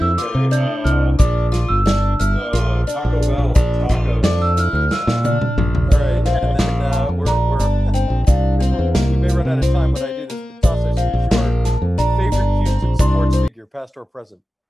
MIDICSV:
0, 0, Header, 1, 5, 480
1, 0, Start_track
1, 0, Tempo, 674157
1, 852, Time_signature, 7, 3, 24, 8
1, 9596, End_track
2, 0, Start_track
2, 0, Title_t, "Celesta"
2, 0, Program_c, 0, 8
2, 12, Note_on_c, 0, 88, 98
2, 127, Note_on_c, 0, 86, 87
2, 135, Note_off_c, 0, 88, 0
2, 370, Note_on_c, 0, 91, 83
2, 376, Note_off_c, 0, 86, 0
2, 601, Note_on_c, 0, 89, 90
2, 618, Note_off_c, 0, 91, 0
2, 712, Note_off_c, 0, 89, 0
2, 845, Note_on_c, 0, 86, 85
2, 1200, Note_on_c, 0, 88, 101
2, 1220, Note_off_c, 0, 86, 0
2, 1563, Note_on_c, 0, 89, 85
2, 1577, Note_off_c, 0, 88, 0
2, 2259, Note_off_c, 0, 89, 0
2, 3028, Note_on_c, 0, 86, 91
2, 3144, Note_off_c, 0, 86, 0
2, 3144, Note_on_c, 0, 88, 96
2, 3262, Note_off_c, 0, 88, 0
2, 3269, Note_on_c, 0, 89, 91
2, 3375, Note_off_c, 0, 89, 0
2, 3384, Note_on_c, 0, 89, 116
2, 3499, Note_on_c, 0, 88, 97
2, 3502, Note_off_c, 0, 89, 0
2, 3740, Note_on_c, 0, 89, 72
2, 3743, Note_off_c, 0, 88, 0
2, 4188, Note_off_c, 0, 89, 0
2, 4455, Note_on_c, 0, 77, 80
2, 4925, Note_on_c, 0, 81, 78
2, 4949, Note_off_c, 0, 77, 0
2, 5035, Note_off_c, 0, 81, 0
2, 5180, Note_on_c, 0, 82, 92
2, 5420, Note_on_c, 0, 81, 74
2, 5424, Note_off_c, 0, 82, 0
2, 5641, Note_off_c, 0, 81, 0
2, 5655, Note_on_c, 0, 79, 74
2, 5901, Note_on_c, 0, 77, 69
2, 5902, Note_off_c, 0, 79, 0
2, 6830, Note_off_c, 0, 77, 0
2, 7812, Note_on_c, 0, 77, 73
2, 8265, Note_off_c, 0, 77, 0
2, 8297, Note_on_c, 0, 81, 75
2, 8405, Note_off_c, 0, 81, 0
2, 8532, Note_on_c, 0, 82, 88
2, 9263, Note_on_c, 0, 84, 93
2, 9275, Note_off_c, 0, 82, 0
2, 9596, Note_off_c, 0, 84, 0
2, 9596, End_track
3, 0, Start_track
3, 0, Title_t, "Twelve-string acoustic guitar"
3, 0, Program_c, 1, 25
3, 0, Note_on_c, 1, 64, 75
3, 80, Note_off_c, 1, 64, 0
3, 128, Note_on_c, 1, 65, 80
3, 321, Note_off_c, 1, 65, 0
3, 365, Note_on_c, 1, 62, 78
3, 750, Note_off_c, 1, 62, 0
3, 846, Note_on_c, 1, 62, 83
3, 1039, Note_off_c, 1, 62, 0
3, 1081, Note_on_c, 1, 65, 84
3, 1277, Note_off_c, 1, 65, 0
3, 1321, Note_on_c, 1, 62, 82
3, 1517, Note_off_c, 1, 62, 0
3, 1564, Note_on_c, 1, 64, 80
3, 1758, Note_off_c, 1, 64, 0
3, 1803, Note_on_c, 1, 65, 85
3, 1998, Note_off_c, 1, 65, 0
3, 2045, Note_on_c, 1, 62, 74
3, 2430, Note_off_c, 1, 62, 0
3, 2529, Note_on_c, 1, 62, 84
3, 2722, Note_off_c, 1, 62, 0
3, 2771, Note_on_c, 1, 65, 77
3, 2963, Note_off_c, 1, 65, 0
3, 3016, Note_on_c, 1, 62, 87
3, 3206, Note_off_c, 1, 62, 0
3, 3255, Note_on_c, 1, 64, 74
3, 3446, Note_off_c, 1, 64, 0
3, 3496, Note_on_c, 1, 65, 81
3, 3686, Note_off_c, 1, 65, 0
3, 3738, Note_on_c, 1, 62, 78
3, 4119, Note_off_c, 1, 62, 0
3, 4212, Note_on_c, 1, 62, 80
3, 4404, Note_off_c, 1, 62, 0
3, 4454, Note_on_c, 1, 60, 62
3, 4645, Note_off_c, 1, 60, 0
3, 4691, Note_on_c, 1, 58, 74
3, 5075, Note_off_c, 1, 58, 0
3, 5170, Note_on_c, 1, 62, 70
3, 5363, Note_off_c, 1, 62, 0
3, 5408, Note_on_c, 1, 62, 63
3, 5602, Note_off_c, 1, 62, 0
3, 5651, Note_on_c, 1, 60, 66
3, 5843, Note_off_c, 1, 60, 0
3, 5887, Note_on_c, 1, 62, 82
3, 6081, Note_off_c, 1, 62, 0
3, 6126, Note_on_c, 1, 60, 74
3, 6321, Note_off_c, 1, 60, 0
3, 6370, Note_on_c, 1, 58, 83
3, 6755, Note_off_c, 1, 58, 0
3, 6850, Note_on_c, 1, 60, 67
3, 7043, Note_off_c, 1, 60, 0
3, 7088, Note_on_c, 1, 60, 70
3, 7282, Note_off_c, 1, 60, 0
3, 7331, Note_on_c, 1, 58, 74
3, 7524, Note_off_c, 1, 58, 0
3, 7568, Note_on_c, 1, 62, 80
3, 7762, Note_off_c, 1, 62, 0
3, 7808, Note_on_c, 1, 60, 69
3, 8002, Note_off_c, 1, 60, 0
3, 8053, Note_on_c, 1, 58, 77
3, 8436, Note_off_c, 1, 58, 0
3, 8528, Note_on_c, 1, 62, 73
3, 8722, Note_off_c, 1, 62, 0
3, 8770, Note_on_c, 1, 62, 70
3, 8963, Note_off_c, 1, 62, 0
3, 9009, Note_on_c, 1, 60, 69
3, 9203, Note_off_c, 1, 60, 0
3, 9251, Note_on_c, 1, 62, 82
3, 9444, Note_off_c, 1, 62, 0
3, 9492, Note_on_c, 1, 60, 72
3, 9596, Note_off_c, 1, 60, 0
3, 9596, End_track
4, 0, Start_track
4, 0, Title_t, "Fingered electric bass"
4, 0, Program_c, 2, 33
4, 6, Note_on_c, 2, 41, 68
4, 113, Note_off_c, 2, 41, 0
4, 247, Note_on_c, 2, 48, 85
4, 459, Note_off_c, 2, 48, 0
4, 607, Note_on_c, 2, 36, 90
4, 819, Note_off_c, 2, 36, 0
4, 851, Note_on_c, 2, 34, 94
4, 1167, Note_off_c, 2, 34, 0
4, 1211, Note_on_c, 2, 31, 77
4, 1527, Note_off_c, 2, 31, 0
4, 1569, Note_on_c, 2, 31, 91
4, 1675, Note_off_c, 2, 31, 0
4, 1805, Note_on_c, 2, 34, 96
4, 2018, Note_off_c, 2, 34, 0
4, 2169, Note_on_c, 2, 34, 87
4, 2381, Note_off_c, 2, 34, 0
4, 2406, Note_on_c, 2, 34, 78
4, 2514, Note_off_c, 2, 34, 0
4, 2533, Note_on_c, 2, 34, 104
4, 2743, Note_off_c, 2, 34, 0
4, 2776, Note_on_c, 2, 34, 92
4, 2985, Note_off_c, 2, 34, 0
4, 3010, Note_on_c, 2, 41, 105
4, 3327, Note_off_c, 2, 41, 0
4, 3369, Note_on_c, 2, 38, 73
4, 3476, Note_off_c, 2, 38, 0
4, 3612, Note_on_c, 2, 46, 94
4, 3823, Note_off_c, 2, 46, 0
4, 3970, Note_on_c, 2, 34, 102
4, 4182, Note_off_c, 2, 34, 0
4, 4211, Note_on_c, 2, 34, 85
4, 4528, Note_off_c, 2, 34, 0
4, 4574, Note_on_c, 2, 34, 75
4, 4679, Note_off_c, 2, 34, 0
4, 4694, Note_on_c, 2, 34, 100
4, 5009, Note_off_c, 2, 34, 0
4, 5047, Note_on_c, 2, 41, 73
4, 5155, Note_off_c, 2, 41, 0
4, 5163, Note_on_c, 2, 34, 74
4, 5378, Note_off_c, 2, 34, 0
4, 5407, Note_on_c, 2, 31, 80
4, 5726, Note_off_c, 2, 31, 0
4, 5768, Note_on_c, 2, 34, 78
4, 5876, Note_off_c, 2, 34, 0
4, 5892, Note_on_c, 2, 36, 85
4, 6209, Note_off_c, 2, 36, 0
4, 6256, Note_on_c, 2, 40, 80
4, 6361, Note_off_c, 2, 40, 0
4, 6375, Note_on_c, 2, 36, 90
4, 6690, Note_off_c, 2, 36, 0
4, 6729, Note_on_c, 2, 48, 74
4, 6836, Note_off_c, 2, 48, 0
4, 6846, Note_on_c, 2, 36, 85
4, 7060, Note_off_c, 2, 36, 0
4, 7573, Note_on_c, 2, 34, 84
4, 7890, Note_off_c, 2, 34, 0
4, 7928, Note_on_c, 2, 34, 82
4, 8036, Note_off_c, 2, 34, 0
4, 8053, Note_on_c, 2, 34, 89
4, 8369, Note_off_c, 2, 34, 0
4, 8414, Note_on_c, 2, 41, 74
4, 8519, Note_off_c, 2, 41, 0
4, 8533, Note_on_c, 2, 34, 76
4, 8744, Note_off_c, 2, 34, 0
4, 8771, Note_on_c, 2, 31, 81
4, 9089, Note_off_c, 2, 31, 0
4, 9130, Note_on_c, 2, 34, 80
4, 9237, Note_off_c, 2, 34, 0
4, 9254, Note_on_c, 2, 36, 92
4, 9570, Note_off_c, 2, 36, 0
4, 9596, End_track
5, 0, Start_track
5, 0, Title_t, "Drums"
5, 130, Note_on_c, 9, 42, 83
5, 201, Note_off_c, 9, 42, 0
5, 373, Note_on_c, 9, 42, 54
5, 375, Note_on_c, 9, 82, 42
5, 445, Note_off_c, 9, 42, 0
5, 446, Note_off_c, 9, 82, 0
5, 615, Note_on_c, 9, 42, 55
5, 686, Note_off_c, 9, 42, 0
5, 852, Note_on_c, 9, 36, 91
5, 854, Note_on_c, 9, 42, 72
5, 854, Note_on_c, 9, 82, 65
5, 923, Note_off_c, 9, 36, 0
5, 925, Note_off_c, 9, 42, 0
5, 925, Note_off_c, 9, 82, 0
5, 1090, Note_on_c, 9, 82, 17
5, 1093, Note_on_c, 9, 38, 36
5, 1093, Note_on_c, 9, 42, 57
5, 1161, Note_off_c, 9, 82, 0
5, 1164, Note_off_c, 9, 38, 0
5, 1164, Note_off_c, 9, 42, 0
5, 1332, Note_on_c, 9, 38, 100
5, 1332, Note_on_c, 9, 42, 78
5, 1333, Note_on_c, 9, 82, 17
5, 1404, Note_off_c, 9, 38, 0
5, 1404, Note_off_c, 9, 42, 0
5, 1404, Note_off_c, 9, 82, 0
5, 1570, Note_on_c, 9, 42, 62
5, 1579, Note_on_c, 9, 82, 49
5, 1642, Note_off_c, 9, 42, 0
5, 1650, Note_off_c, 9, 82, 0
5, 1815, Note_on_c, 9, 42, 84
5, 1886, Note_off_c, 9, 42, 0
5, 2054, Note_on_c, 9, 82, 46
5, 2059, Note_on_c, 9, 42, 61
5, 2125, Note_off_c, 9, 82, 0
5, 2130, Note_off_c, 9, 42, 0
5, 2295, Note_on_c, 9, 42, 60
5, 2367, Note_off_c, 9, 42, 0
5, 2531, Note_on_c, 9, 82, 70
5, 2535, Note_on_c, 9, 36, 106
5, 2535, Note_on_c, 9, 42, 80
5, 2602, Note_off_c, 9, 82, 0
5, 2606, Note_off_c, 9, 36, 0
5, 2607, Note_off_c, 9, 42, 0
5, 2775, Note_on_c, 9, 36, 61
5, 2780, Note_on_c, 9, 42, 59
5, 2782, Note_on_c, 9, 82, 18
5, 2846, Note_off_c, 9, 36, 0
5, 2851, Note_off_c, 9, 42, 0
5, 2853, Note_off_c, 9, 82, 0
5, 3017, Note_on_c, 9, 38, 101
5, 3017, Note_on_c, 9, 42, 81
5, 3088, Note_off_c, 9, 38, 0
5, 3088, Note_off_c, 9, 42, 0
5, 3255, Note_on_c, 9, 82, 42
5, 3258, Note_on_c, 9, 42, 64
5, 3326, Note_off_c, 9, 82, 0
5, 3329, Note_off_c, 9, 42, 0
5, 3498, Note_on_c, 9, 38, 63
5, 3569, Note_off_c, 9, 38, 0
5, 3619, Note_on_c, 9, 38, 69
5, 3690, Note_off_c, 9, 38, 0
5, 3736, Note_on_c, 9, 48, 73
5, 3736, Note_on_c, 9, 82, 44
5, 3807, Note_off_c, 9, 48, 0
5, 3807, Note_off_c, 9, 82, 0
5, 3855, Note_on_c, 9, 47, 82
5, 3927, Note_off_c, 9, 47, 0
5, 3975, Note_on_c, 9, 45, 97
5, 4046, Note_off_c, 9, 45, 0
5, 4092, Note_on_c, 9, 43, 88
5, 4163, Note_off_c, 9, 43, 0
5, 4210, Note_on_c, 9, 42, 64
5, 4212, Note_on_c, 9, 82, 59
5, 4213, Note_on_c, 9, 36, 99
5, 4281, Note_off_c, 9, 42, 0
5, 4283, Note_off_c, 9, 82, 0
5, 4284, Note_off_c, 9, 36, 0
5, 4454, Note_on_c, 9, 38, 33
5, 4454, Note_on_c, 9, 42, 55
5, 4526, Note_off_c, 9, 38, 0
5, 4526, Note_off_c, 9, 42, 0
5, 4691, Note_on_c, 9, 38, 98
5, 4691, Note_on_c, 9, 42, 72
5, 4693, Note_on_c, 9, 82, 17
5, 4762, Note_off_c, 9, 38, 0
5, 4762, Note_off_c, 9, 42, 0
5, 4764, Note_off_c, 9, 82, 0
5, 4931, Note_on_c, 9, 42, 60
5, 4931, Note_on_c, 9, 82, 41
5, 5002, Note_off_c, 9, 42, 0
5, 5003, Note_off_c, 9, 82, 0
5, 5171, Note_on_c, 9, 38, 36
5, 5171, Note_on_c, 9, 42, 87
5, 5242, Note_off_c, 9, 38, 0
5, 5242, Note_off_c, 9, 42, 0
5, 5410, Note_on_c, 9, 82, 44
5, 5412, Note_on_c, 9, 42, 56
5, 5481, Note_off_c, 9, 82, 0
5, 5483, Note_off_c, 9, 42, 0
5, 5654, Note_on_c, 9, 82, 16
5, 5660, Note_on_c, 9, 42, 61
5, 5725, Note_off_c, 9, 82, 0
5, 5731, Note_off_c, 9, 42, 0
5, 5892, Note_on_c, 9, 82, 59
5, 5894, Note_on_c, 9, 36, 92
5, 5896, Note_on_c, 9, 42, 70
5, 5963, Note_off_c, 9, 82, 0
5, 5965, Note_off_c, 9, 36, 0
5, 5967, Note_off_c, 9, 42, 0
5, 6138, Note_on_c, 9, 42, 56
5, 6210, Note_off_c, 9, 42, 0
5, 6371, Note_on_c, 9, 38, 90
5, 6371, Note_on_c, 9, 42, 80
5, 6379, Note_on_c, 9, 82, 18
5, 6442, Note_off_c, 9, 38, 0
5, 6442, Note_off_c, 9, 42, 0
5, 6450, Note_off_c, 9, 82, 0
5, 6612, Note_on_c, 9, 82, 43
5, 6616, Note_on_c, 9, 42, 56
5, 6684, Note_off_c, 9, 82, 0
5, 6688, Note_off_c, 9, 42, 0
5, 6852, Note_on_c, 9, 42, 85
5, 6923, Note_off_c, 9, 42, 0
5, 7092, Note_on_c, 9, 42, 59
5, 7096, Note_on_c, 9, 82, 46
5, 7164, Note_off_c, 9, 42, 0
5, 7167, Note_off_c, 9, 82, 0
5, 7330, Note_on_c, 9, 42, 54
5, 7339, Note_on_c, 9, 82, 17
5, 7401, Note_off_c, 9, 42, 0
5, 7411, Note_off_c, 9, 82, 0
5, 7572, Note_on_c, 9, 42, 69
5, 7574, Note_on_c, 9, 36, 89
5, 7577, Note_on_c, 9, 82, 67
5, 7643, Note_off_c, 9, 42, 0
5, 7645, Note_off_c, 9, 36, 0
5, 7649, Note_off_c, 9, 82, 0
5, 7816, Note_on_c, 9, 42, 51
5, 7888, Note_off_c, 9, 42, 0
5, 8056, Note_on_c, 9, 38, 102
5, 8056, Note_on_c, 9, 42, 64
5, 8064, Note_on_c, 9, 82, 16
5, 8127, Note_off_c, 9, 38, 0
5, 8127, Note_off_c, 9, 42, 0
5, 8135, Note_off_c, 9, 82, 0
5, 8295, Note_on_c, 9, 38, 31
5, 8295, Note_on_c, 9, 42, 53
5, 8297, Note_on_c, 9, 82, 40
5, 8366, Note_off_c, 9, 38, 0
5, 8366, Note_off_c, 9, 42, 0
5, 8369, Note_off_c, 9, 82, 0
5, 8534, Note_on_c, 9, 42, 77
5, 8605, Note_off_c, 9, 42, 0
5, 8774, Note_on_c, 9, 82, 46
5, 8776, Note_on_c, 9, 38, 29
5, 8776, Note_on_c, 9, 42, 53
5, 8845, Note_off_c, 9, 82, 0
5, 8847, Note_off_c, 9, 38, 0
5, 8847, Note_off_c, 9, 42, 0
5, 9014, Note_on_c, 9, 38, 34
5, 9014, Note_on_c, 9, 42, 55
5, 9017, Note_on_c, 9, 82, 18
5, 9086, Note_off_c, 9, 38, 0
5, 9086, Note_off_c, 9, 42, 0
5, 9088, Note_off_c, 9, 82, 0
5, 9250, Note_on_c, 9, 42, 74
5, 9252, Note_on_c, 9, 36, 91
5, 9255, Note_on_c, 9, 82, 67
5, 9321, Note_off_c, 9, 42, 0
5, 9323, Note_off_c, 9, 36, 0
5, 9326, Note_off_c, 9, 82, 0
5, 9488, Note_on_c, 9, 42, 57
5, 9495, Note_on_c, 9, 82, 18
5, 9559, Note_off_c, 9, 42, 0
5, 9566, Note_off_c, 9, 82, 0
5, 9596, End_track
0, 0, End_of_file